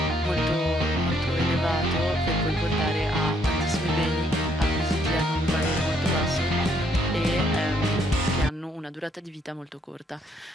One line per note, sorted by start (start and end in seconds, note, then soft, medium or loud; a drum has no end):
0.00 0.23 D#3 loud
0.00 0.23 A#3 loud
0.00 0.23 D#4 loud
0.07 0.20 D#2 medium
0.07 0.23 F4 medium
0.07 0.24 F5 medium
0.22 0.35 D#2 medium
0.22 0.51 D#3 medium
0.22 0.52 A#3 medium
0.22 0.52 D#4 loud
0.22 0.37 D#4 medium
0.22 0.39 D#5 medium
0.37 0.49 A#1 medium
0.37 0.49 D#3 loud
0.37 0.49 A#3 loud
0.37 0.49 D#4 loud
0.41 0.80 D#4 medium
0.41 0.80 D#5 medium
0.51 0.64 D#3 medium
0.51 0.81 D#3 medium
0.51 0.81 A#3 loud
0.51 0.80 D#4 loud
0.66 0.79 D#2 loud
0.81 0.93 D#2 loud
0.81 0.95 D#3 medium
0.81 0.95 A#3 medium
0.81 0.95 D#4 medium
0.95 1.08 F1 medium
0.95 1.07 F2 medium
0.95 1.08 C3 loud
0.95 1.08 F3 loud
1.10 1.23 F1 loud
1.10 1.39 F2 loud
1.10 1.38 C3 medium
1.10 1.38 F3 loud
1.10 1.25 D4 medium
1.14 1.27 D5 medium
1.26 1.38 F1 medium
1.26 1.53 C4 medium
1.26 1.57 C5 medium
1.39 1.52 F1 medium
1.39 1.67 F2 medium
1.39 1.68 C3 medium
1.39 1.68 F3 loud
1.54 1.67 F1 loud
1.54 1.69 D#4 medium
1.54 1.71 D#5 medium
1.68 1.93 F1 loud
1.68 1.98 F2 medium
1.68 1.97 C3 loud
1.68 1.97 F3 medium
1.68 1.83 F4 medium
1.72 1.85 F5 loud
1.84 1.95 F2 medium
1.84 1.96 C3 loud
1.84 1.96 F3 loud
1.84 1.91 G4 medium
1.84 1.92 G5 medium
1.93 2.12 D#4 medium
1.93 2.15 D#5 medium
1.98 2.11 F1 medium
1.98 2.26 F2 medium
1.98 2.27 C3 medium
1.98 2.26 F3 medium
2.12 2.25 F1 medium
2.12 2.48 F4 medium
2.12 2.49 F5 medium
2.27 2.40 G#1 loud
2.27 2.56 G#2 medium
2.27 2.56 D#3 loud
2.27 2.56 G#3 loud
2.41 2.54 G#1 medium
2.49 2.56 G4 medium
2.49 2.57 G5 medium
2.56 2.69 G#1 medium
2.56 2.84 G#2 medium
2.56 2.85 D#3 medium
2.56 2.85 G#3 loud
2.56 2.77 G#4 medium
2.56 2.78 G#5 medium
2.71 2.83 D#2 medium
2.71 2.83 G#2 medium
2.71 2.83 D#3 loud
2.71 2.83 G#3 loud
2.78 2.86 G4 medium
2.78 2.86 G5 loud
2.85 3.14 G#2 medium
2.85 2.98 G#2 medium
2.85 3.14 D#3 medium
2.85 3.14 G#3 medium
2.85 3.27 G#4 medium
2.85 3.27 G#5 medium
3.00 3.13 G#1 loud
3.14 3.27 G#1 medium
3.14 3.44 G#2 medium
3.14 3.43 D#3 medium
3.14 3.43 G#3 medium
3.27 3.41 G#2 medium
3.44 3.57 D#2 loud
3.44 3.74 D#3 medium
3.44 3.74 A#3 loud
3.44 3.73 D#4 loud
3.44 3.59 G4 medium
3.44 3.60 G5 medium
3.44 kick loud
3.44 crash medium
3.58 3.71 D#2 medium
3.58 3.73 F4 medium
3.58 3.74 F5 medium
3.73 3.86 D#2 loud
3.73 4.02 D#3 medium
3.73 4.03 A#3 medium
3.73 4.03 D#4 medium
3.73 3.88 G4 medium
3.73 3.88 G5 medium
3.73 snare loud
3.73 crash medium
3.88 4.01 D#2 medium
3.88 4.00 D#3 medium
3.88 4.00 A#3 loud
3.88 4.00 D#4 loud
3.88 4.02 A4 medium
3.88 4.03 A5 medium
4.03 4.28 D#2 medium
4.03 4.32 D#3 medium
4.03 4.32 A#3 medium
4.03 4.31 D#4 loud
4.03 4.18 A#4 medium
4.03 4.19 A#5 medium
4.03 crash soft
4.32 4.44 D#2 medium
4.32 4.61 D#3 medium
4.32 4.61 A#3 medium
4.32 4.62 D#4 medium
4.32 snare loud
4.32 crash medium
4.48 4.60 D#2 medium
4.61 4.74 D#2 loud
4.61 4.90 D#3 loud
4.61 4.90 A#3 medium
4.61 4.89 D#4 loud
4.61 4.76 G4 medium
4.61 4.78 G5 medium
4.61 kick loud
4.61 crash medium
4.77 4.89 D#2 medium
4.77 4.92 F4 medium
4.77 4.95 F5 medium
4.90 5.03 D#2 medium
4.90 5.19 D#3 medium
4.90 5.19 A#3 loud
4.90 5.19 D#4 loud
4.90 5.05 G4 medium
4.90 snare loud
4.90 crash medium
4.95 5.08 G5 medium
5.04 5.19 A#1 medium
5.04 5.17 D#3 loud
5.04 5.17 A#3 loud
5.04 5.17 D#4 loud
5.04 5.20 A4 medium
5.04 5.22 A5 medium
5.19 5.49 D#3 medium
5.19 5.33 D#3 medium
5.19 5.48 A#3 medium
5.19 5.48 D#4 loud
5.19 5.34 A#4 medium
5.19 5.35 A#5 loud
5.19 crash medium
5.36 5.48 D#2 medium
5.48 5.62 D#2 medium
5.48 5.63 D#3 medium
5.48 5.63 A#3 medium
5.48 5.63 D#4 medium
5.48 snare loud
5.48 crash medium
5.62 5.76 F1 medium
5.62 5.75 F2 medium
5.62 5.75 C3 loud
5.62 5.76 F3 medium
5.62 crash loud
5.77 5.91 F1 loud
5.77 6.06 F2 medium
5.77 6.05 C3 loud
5.77 6.04 F3 loud
5.77 5.92 D#4 medium
5.77 crash medium
5.81 5.95 D#5 loud
5.93 6.05 F1 medium
5.93 6.20 D4 medium
5.93 6.23 D5 medium
6.06 6.20 F1 medium
6.06 6.34 F2 medium
6.06 6.35 C3 medium
6.06 6.35 F3 loud
6.06 snare loud
6.06 crash medium
6.22 6.35 F1 medium
6.22 6.36 D#4 medium
6.22 6.38 D#5 medium
6.35 6.61 F1 medium
6.35 6.65 F2 medium
6.35 6.65 C3 loud
6.35 6.64 F3 loud
6.35 6.56 F4 medium
6.35 6.57 F5 loud
6.35 crash medium
6.51 6.63 F2 loud
6.51 6.63 C3 medium
6.51 6.63 F3 loud
6.58 6.66 G4 medium
6.58 6.60 F5 medium
6.58 6.68 G5 medium
6.65 6.78 F1 loud
6.65 6.94 F2 medium
6.65 6.94 C3 medium
6.65 6.94 F3 medium
6.65 6.80 F4 medium
6.65 6.82 F5 loud
6.65 snare loud
6.65 crash medium
6.81 6.93 A1 medium
6.81 7.80 C4 medium
6.81 7.79 C5 medium
6.94 7.08 G#1 loud
6.94 7.23 G#2 medium
6.94 7.22 D#3 medium
6.94 7.22 G#3 loud
6.94 kick loud
6.94 crash medium
7.10 7.23 G#1 medium
7.23 7.37 G#1 medium
7.23 7.52 G#2 medium
7.23 7.53 D#3 loud
7.23 7.53 G#3 loud
7.23 snare medium
7.23 crash medium
7.39 7.52 D#2 medium
7.39 7.51 G#2 loud
7.39 7.51 D#3 loud
7.39 7.51 G#3 loud
7.53 7.82 G#2 medium
7.53 7.66 G#2 loud
7.53 7.82 D#3 medium
7.53 7.81 G#3 loud
7.53 crash medium
7.69 7.81 G#1 medium
7.82 7.96 G#1 loud
7.82 8.12 G#2 medium
7.82 8.11 D#3 medium
7.82 8.11 G#3 medium
7.82 snare medium
7.97 8.12 G1 medium
7.97 snare medium
8.12 8.24 F1 loud
8.12 8.49 F2 medium
8.12 8.49 C3 medium
8.12 8.49 F3 medium
8.12 kick loud
8.12 crash loud
8.12 crash medium
8.28 8.39 F1 medium
8.28 snare loud
8.41 8.49 F1 medium
8.41 8.49 F2 medium
8.41 8.49 C3 medium
8.41 8.49 D5 medium
8.41 kick loud
8.41 crash medium